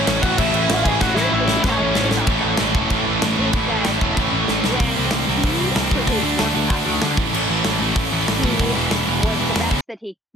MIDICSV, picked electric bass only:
0, 0, Header, 1, 2, 480
1, 0, Start_track
1, 0, Key_signature, 3, "major"
1, 0, Tempo, 315956
1, 1548, Time_signature, 4, 2, 24, 8
1, 14903, End_track
2, 0, Start_track
2, 0, Title_t, "Picked electric bass"
2, 0, Program_c, 0, 34
2, 109, Note_on_c, 0, 33, 98
2, 296, Note_off_c, 0, 33, 0
2, 342, Note_on_c, 0, 33, 85
2, 532, Note_off_c, 0, 33, 0
2, 583, Note_on_c, 0, 33, 97
2, 772, Note_off_c, 0, 33, 0
2, 813, Note_on_c, 0, 33, 89
2, 1006, Note_off_c, 0, 33, 0
2, 1051, Note_on_c, 0, 33, 93
2, 1244, Note_off_c, 0, 33, 0
2, 1287, Note_on_c, 0, 33, 97
2, 1482, Note_off_c, 0, 33, 0
2, 1534, Note_on_c, 0, 33, 99
2, 1726, Note_off_c, 0, 33, 0
2, 1768, Note_on_c, 0, 33, 92
2, 1961, Note_off_c, 0, 33, 0
2, 2003, Note_on_c, 0, 33, 97
2, 2384, Note_off_c, 0, 33, 0
2, 2494, Note_on_c, 0, 33, 94
2, 2685, Note_off_c, 0, 33, 0
2, 2736, Note_on_c, 0, 33, 91
2, 2926, Note_off_c, 0, 33, 0
2, 2965, Note_on_c, 0, 33, 92
2, 3345, Note_off_c, 0, 33, 0
2, 3446, Note_on_c, 0, 33, 94
2, 3614, Note_off_c, 0, 33, 0
2, 3710, Note_on_c, 0, 33, 89
2, 3870, Note_off_c, 0, 33, 0
2, 3946, Note_on_c, 0, 33, 91
2, 4108, Note_off_c, 0, 33, 0
2, 4172, Note_on_c, 0, 28, 83
2, 4338, Note_off_c, 0, 28, 0
2, 4411, Note_on_c, 0, 33, 94
2, 4577, Note_off_c, 0, 33, 0
2, 4670, Note_on_c, 0, 33, 88
2, 4830, Note_off_c, 0, 33, 0
2, 4902, Note_on_c, 0, 33, 85
2, 5065, Note_off_c, 0, 33, 0
2, 5145, Note_on_c, 0, 33, 90
2, 5307, Note_off_c, 0, 33, 0
2, 5368, Note_on_c, 0, 33, 99
2, 5535, Note_off_c, 0, 33, 0
2, 5623, Note_on_c, 0, 33, 87
2, 5785, Note_off_c, 0, 33, 0
2, 5876, Note_on_c, 0, 33, 89
2, 6034, Note_off_c, 0, 33, 0
2, 6100, Note_on_c, 0, 28, 79
2, 6263, Note_off_c, 0, 28, 0
2, 6327, Note_on_c, 0, 33, 88
2, 6495, Note_off_c, 0, 33, 0
2, 6571, Note_on_c, 0, 33, 84
2, 6737, Note_off_c, 0, 33, 0
2, 6823, Note_on_c, 0, 33, 80
2, 6986, Note_off_c, 0, 33, 0
2, 7059, Note_on_c, 0, 35, 87
2, 7223, Note_off_c, 0, 35, 0
2, 7291, Note_on_c, 0, 36, 92
2, 7471, Note_off_c, 0, 36, 0
2, 7562, Note_on_c, 0, 36, 82
2, 7731, Note_off_c, 0, 36, 0
2, 7784, Note_on_c, 0, 36, 88
2, 7960, Note_off_c, 0, 36, 0
2, 8024, Note_on_c, 0, 36, 78
2, 8200, Note_off_c, 0, 36, 0
2, 8257, Note_on_c, 0, 36, 82
2, 8436, Note_off_c, 0, 36, 0
2, 8499, Note_on_c, 0, 36, 82
2, 8677, Note_off_c, 0, 36, 0
2, 8746, Note_on_c, 0, 36, 84
2, 8922, Note_off_c, 0, 36, 0
2, 8978, Note_on_c, 0, 36, 85
2, 9157, Note_off_c, 0, 36, 0
2, 9216, Note_on_c, 0, 38, 91
2, 9395, Note_off_c, 0, 38, 0
2, 9461, Note_on_c, 0, 38, 83
2, 9639, Note_off_c, 0, 38, 0
2, 9732, Note_on_c, 0, 38, 96
2, 9898, Note_off_c, 0, 38, 0
2, 9964, Note_on_c, 0, 38, 82
2, 10134, Note_off_c, 0, 38, 0
2, 10180, Note_on_c, 0, 38, 88
2, 10359, Note_off_c, 0, 38, 0
2, 10424, Note_on_c, 0, 38, 82
2, 10601, Note_off_c, 0, 38, 0
2, 10676, Note_on_c, 0, 50, 84
2, 10849, Note_off_c, 0, 50, 0
2, 10896, Note_on_c, 0, 33, 95
2, 11077, Note_off_c, 0, 33, 0
2, 11133, Note_on_c, 0, 33, 93
2, 11315, Note_off_c, 0, 33, 0
2, 11374, Note_on_c, 0, 33, 86
2, 11556, Note_off_c, 0, 33, 0
2, 11626, Note_on_c, 0, 33, 89
2, 11803, Note_off_c, 0, 33, 0
2, 11850, Note_on_c, 0, 33, 77
2, 12034, Note_off_c, 0, 33, 0
2, 12086, Note_on_c, 0, 33, 88
2, 12271, Note_off_c, 0, 33, 0
2, 12336, Note_on_c, 0, 33, 84
2, 12518, Note_off_c, 0, 33, 0
2, 12582, Note_on_c, 0, 33, 84
2, 12761, Note_off_c, 0, 33, 0
2, 12817, Note_on_c, 0, 33, 90
2, 12999, Note_off_c, 0, 33, 0
2, 13053, Note_on_c, 0, 28, 91
2, 13236, Note_off_c, 0, 28, 0
2, 13296, Note_on_c, 0, 28, 85
2, 13478, Note_off_c, 0, 28, 0
2, 13533, Note_on_c, 0, 28, 88
2, 13716, Note_off_c, 0, 28, 0
2, 13781, Note_on_c, 0, 28, 81
2, 13962, Note_off_c, 0, 28, 0
2, 14020, Note_on_c, 0, 28, 86
2, 14201, Note_off_c, 0, 28, 0
2, 14273, Note_on_c, 0, 28, 86
2, 14450, Note_off_c, 0, 28, 0
2, 14509, Note_on_c, 0, 40, 86
2, 14687, Note_off_c, 0, 40, 0
2, 14758, Note_on_c, 0, 37, 83
2, 14903, Note_off_c, 0, 37, 0
2, 14903, End_track
0, 0, End_of_file